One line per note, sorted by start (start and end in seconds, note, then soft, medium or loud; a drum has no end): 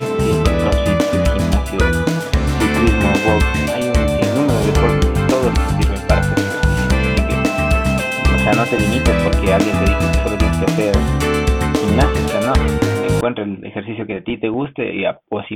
0.00 0.47 G3 medium
0.00 0.47 A3 medium
0.00 0.47 C4 medium
0.00 0.46 E4 medium
0.00 0.43 A4 medium
0.00 0.47 A4 medium
0.00 0.48 A4 loud
0.00 2.30 E5 medium
0.00 0.43 G5 medium
0.00 0.43 C6 medium
0.06 closed hi-hat medium
0.19 0.29 C2 medium
0.19 open hi-hat medium
0.31 0.42 D#2 medium
0.31 closed hi-hat medium
0.44 0.66 E2 loud
0.44 2.29 G#3 medium
0.44 2.30 B3 medium
0.44 2.30 D4 medium
0.44 0.67 E4 loud
0.44 2.30 E4 medium
0.44 0.67 G#4 loud
0.44 0.53 A4 medium
0.44 2.31 B4 medium
0.44 0.67 B4 loud
0.44 1.54 D5 loud
0.44 0.67 E5 loud
0.44 2.31 G#5 medium
0.44 4.18 D6 medium
0.44 kick loud
0.44 closed hi-hat loud
0.53 2.34 B4 medium
0.59 closed hi-hat soft
0.72 kick medium
0.72 closed hi-hat medium
0.86 0.96 E2 medium
0.86 0.97 D4 medium
0.86 0.97 G#4 medium
0.86 0.97 B4 medium
0.86 0.97 D5 medium
0.86 closed hi-hat medium
1.00 snare loud
1.13 1.23 F2 medium
1.13 1.23 D4 medium
1.13 1.24 G#4 medium
1.13 1.23 B4 medium
1.13 1.23 D5 medium
1.13 closed hi-hat medium
1.25 1.37 B3 medium
1.25 1.36 E4 medium
1.25 1.37 G#4 medium
1.25 1.37 B4 medium
1.25 kick medium
1.25 closed hi-hat medium
1.39 1.50 E2 medium
1.39 snare soft
1.39 closed hi-hat medium
1.52 kick medium
1.52 closed hi-hat medium
1.66 closed hi-hat medium
1.79 2.00 E2 medium
1.79 1.87 D4 medium
1.79 1.87 G#4 medium
1.79 1.87 B4 medium
1.79 2.31 B4 loud
1.79 1.87 D5 medium
1.79 kick medium
1.79 closed hi-hat medium
1.93 closed hi-hat medium
2.07 2.17 E3 medium
2.07 snare loud
2.21 snare soft
2.21 closed hi-hat medium
2.32 2.44 D2 medium
2.32 4.17 A3 medium
2.32 4.18 C4 medium
2.32 4.18 D4 medium
2.32 4.18 F#4 medium
2.32 4.20 C5 medium
2.32 4.19 C5 medium
2.32 4.73 F#5 medium
2.32 4.20 A5 medium
2.32 kick loud
2.32 crash medium
2.47 2.57 C#2 medium
2.47 snare soft
2.47 closed hi-hat medium
2.60 2.81 D2 loud
2.60 2.82 D4 loud
2.60 2.82 F#4 loud
2.60 2.82 A4 loud
2.60 3.64 C5 loud
2.60 2.82 D5 loud
2.60 closed hi-hat loud
2.74 closed hi-hat soft
2.87 kick medium
2.87 closed hi-hat medium
3.00 3.11 D2 medium
3.00 3.12 C4 medium
3.00 3.12 F#4 medium
3.00 3.12 A4 medium
3.00 3.12 C5 medium
3.00 closed hi-hat medium
3.15 snare loud
3.27 3.38 E2 medium
3.27 3.38 C4 medium
3.27 3.38 F#4 medium
3.27 3.38 A4 medium
3.27 3.38 C5 medium
3.27 closed hi-hat medium
3.40 3.52 A3 medium
3.40 3.52 D4 medium
3.40 3.52 F#4 medium
3.40 3.52 A4 medium
3.40 kick medium
3.40 closed hi-hat medium
3.54 3.65 D2 medium
3.54 snare soft
3.54 closed hi-hat soft
3.67 4.64 D5 loud
3.67 closed hi-hat medium
3.81 closed hi-hat soft
3.95 4.15 D2 medium
3.95 4.03 C4 medium
3.95 4.03 F#4 medium
3.95 4.03 A4 medium
3.95 4.03 C5 medium
3.95 kick medium
3.95 closed hi-hat medium
4.08 closed hi-hat medium
4.21 4.32 G#2 loud
4.21 4.75 G#3 medium
4.21 4.75 C4 medium
4.21 4.75 D#4 medium
4.21 4.75 F#4 medium
4.21 4.76 A#4 medium
4.21 4.75 A#4 medium
4.21 4.75 G#5 medium
4.21 4.75 C6 medium
4.21 snare loud
4.36 snare soft
4.36 closed hi-hat medium
4.49 4.59 G#1 medium
4.49 open hi-hat medium
4.62 4.72 F#1 medium
4.62 5.16 A4 medium
4.62 snare soft
4.62 closed hi-hat medium
4.75 4.96 G1 loud
4.75 6.86 G3 medium
4.75 4.82 B3 soft
4.75 4.97 D4 loud
4.75 6.87 D4 medium
4.75 4.97 F4 loud
4.75 6.87 F4 medium
4.75 9.01 A4 medium
4.75 4.97 A4 loud
4.75 6.87 A4 medium
4.75 4.97 D5 loud
4.75 6.88 F5 medium
4.75 6.88 G5 medium
4.75 6.88 A5 medium
4.75 kick loud
4.75 closed hi-hat loud
4.82 6.89 C4 medium
4.89 closed hi-hat soft
5.02 kick loud
5.02 closed hi-hat medium
5.15 5.26 G1 medium
5.15 5.27 C4 medium
5.15 5.27 F4 medium
5.15 5.26 A4 medium
5.15 5.27 C5 medium
5.15 closed hi-hat medium
5.29 snare loud
5.42 5.53 A1 medium
5.42 5.53 C4 medium
5.42 5.53 F4 medium
5.42 5.53 A4 medium
5.42 5.53 C5 medium
5.42 closed hi-hat soft
5.55 5.67 A3 medium
5.55 5.67 D4 medium
5.55 5.67 F4 medium
5.55 5.67 A4 medium
5.55 kick medium
5.55 open hi-hat medium
5.68 5.80 G1 medium
5.68 closed hi-hat medium
5.82 kick medium
5.82 closed hi-hat medium
5.96 closed hi-hat soft
6.10 6.30 G1 medium
6.10 6.18 C4 medium
6.10 6.18 F4 medium
6.10 6.18 A4 medium
6.10 6.93 B4 medium
6.10 6.18 C5 medium
6.10 kick medium
6.10 closed hi-hat medium
6.23 closed hi-hat medium
6.37 6.47 G2 loud
6.37 snare loud
6.50 snare soft
6.50 closed hi-hat medium
6.63 6.74 G1 medium
6.63 kick medium
6.63 open hi-hat medium
6.77 6.88 B1 medium
6.77 snare soft
6.77 closed hi-hat medium
6.89 7.11 C2 loud
6.89 9.01 G3 medium
6.89 9.01 A3 medium
6.89 9.01 C4 medium
6.89 7.13 D4 loud
6.89 9.02 E4 medium
6.89 7.13 G4 loud
6.89 9.02 A4 medium
6.89 7.13 B4 loud
6.89 7.20 C5 loud
6.89 7.13 D5 loud
6.89 10.90 E5 medium
6.89 9.03 G5 medium
6.89 9.03 C6 medium
6.89 kick loud
6.89 closed hi-hat loud
7.04 closed hi-hat soft
7.17 8.01 E5 loud
7.17 kick medium
7.17 closed hi-hat medium
7.30 7.42 C2 medium
7.30 7.42 C4 medium
7.30 7.42 G4 medium
7.30 7.42 A4 medium
7.30 7.42 C5 medium
7.30 closed hi-hat medium
7.45 snare loud
7.58 7.68 D2 medium
7.58 7.69 C4 medium
7.58 7.69 G4 medium
7.58 7.69 A4 medium
7.58 7.69 C5 medium
7.58 closed hi-hat soft
7.71 7.83 A3 medium
7.71 7.83 C4 medium
7.71 7.82 E4 medium
7.71 7.83 A4 medium
7.71 kick medium
7.71 closed hi-hat medium
7.85 7.95 C2 medium
7.85 snare soft
7.85 closed hi-hat medium
7.98 9.06 C5 loud
7.98 closed hi-hat medium
8.12 closed hi-hat medium
8.25 8.46 C2 medium
8.25 8.34 C4 medium
8.25 8.34 G4 medium
8.25 8.34 A4 medium
8.25 8.34 C5 medium
8.25 kick medium
8.25 closed hi-hat medium
8.38 closed hi-hat medium
8.52 8.62 C3 medium
8.52 snare loud
8.66 snare soft
8.66 closed hi-hat medium
8.79 8.89 C2 medium
8.79 open hi-hat medium
8.92 9.03 D#2 medium
8.92 closed hi-hat medium
9.05 9.27 E2 loud
9.05 10.90 G#3 medium
9.05 10.90 B3 medium
9.05 10.90 D4 medium
9.05 9.27 E4 loud
9.05 10.90 E4 medium
9.05 9.28 G#4 loud
9.05 9.27 B4 loud
9.05 10.92 B4 medium
9.05 10.91 B4 medium
9.05 9.35 D5 loud
9.05 9.27 E5 loud
9.05 10.92 G#5 medium
9.05 12.79 D6 medium
9.05 kick loud
9.05 closed hi-hat loud
9.19 closed hi-hat soft
9.33 10.94 E5 loud
9.33 kick medium
9.33 closed hi-hat medium
9.46 9.57 E2 medium
9.46 9.57 D4 medium
9.46 9.57 G#4 medium
9.46 9.57 B4 medium
9.46 9.57 D5 medium
9.46 closed hi-hat medium
9.60 snare loud
9.73 9.84 F2 medium
9.73 9.84 D4 medium
9.73 9.84 G#4 medium
9.73 9.84 B4 medium
9.73 9.84 D5 medium
9.73 closed hi-hat soft
9.86 9.98 B3 medium
9.86 9.98 E4 medium
9.86 9.97 G#4 medium
9.86 9.98 B4 medium
9.86 kick medium
9.86 closed hi-hat medium
10.00 10.10 E2 medium
10.00 snare soft
10.00 closed hi-hat medium
10.13 kick medium
10.13 closed hi-hat medium
10.27 closed hi-hat soft
10.40 10.61 E2 medium
10.40 10.48 D4 medium
10.40 10.48 G#4 medium
10.40 10.48 B4 medium
10.40 10.48 D5 loud
10.40 kick medium
10.40 closed hi-hat medium
10.53 closed hi-hat medium
10.67 10.78 E3 medium
10.67 snare loud
10.81 snare soft
10.81 closed hi-hat medium
10.93 11.04 D2 medium
10.93 12.78 A3 medium
10.93 12.78 C4 medium
10.93 12.79 D4 medium
10.93 12.79 F#4 medium
10.93 12.81 C5 medium
10.93 12.79 C5 medium
10.93 13.21 F#5 medium
10.93 12.81 A5 medium
10.93 kick loud
10.93 open hi-hat medium
11.07 11.18 C#2 medium
11.07 closed hi-hat medium
11.20 11.42 D2 loud
11.20 11.42 D4 loud
11.20 11.42 F#4 loud
11.20 11.42 A4 loud
11.20 11.71 A4 loud
11.20 11.42 D5 loud
11.20 closed hi-hat loud
11.34 closed hi-hat soft
11.47 kick loud
11.47 closed hi-hat medium
11.61 11.71 D2 medium
11.61 11.72 C4 medium
11.61 11.72 F#4 medium
11.61 11.72 A4 medium
11.61 11.72 C5 medium
11.61 closed hi-hat medium
11.75 12.32 A4 loud
11.75 snare loud
11.88 11.99 E2 medium
11.88 11.99 C4 medium
11.88 11.99 F#4 medium
11.88 11.99 A4 medium
11.88 11.99 C5 medium
11.88 closed hi-hat medium
12.00 12.13 A3 medium
12.00 12.13 D4 medium
12.00 12.13 F#4 medium
12.00 12.13 A4 medium
12.00 kick medium
12.00 closed hi-hat medium
12.15 12.25 D2 medium
12.15 snare soft
12.15 closed hi-hat medium
12.28 12.49 D5 loud
12.28 closed hi-hat medium
12.41 closed hi-hat medium
12.49 12.58 A4 medium
12.55 12.76 D2 medium
12.55 12.66 C4 medium
12.55 12.66 F#4 medium
12.55 12.66 A4 medium
12.55 13.21 A#4 loud
12.55 12.66 C5 medium
12.55 kick medium
12.55 closed hi-hat medium
12.68 closed hi-hat medium
12.82 12.92 G#2 loud
12.82 13.21 G#3 medium
12.82 13.21 C4 medium
12.82 13.21 D#4 medium
12.82 13.21 F#4 medium
12.82 13.21 A#4 medium
12.82 13.21 G#5 medium
12.82 13.21 C6 medium
12.82 snare loud
12.95 closed hi-hat medium
13.08 13.20 G#1 medium
13.08 open hi-hat medium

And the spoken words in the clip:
si es el CrossFit, si es gimnasio, ciclismo, box, hay un sinnúmero de deportes y todos te sirven para hacer ejercicio. Así que, o sea, no te limites porque alguien te dijo que solo tienes que hacer gimnasio, o sea, no, encuentra el ejercicio que a ti te guste y o si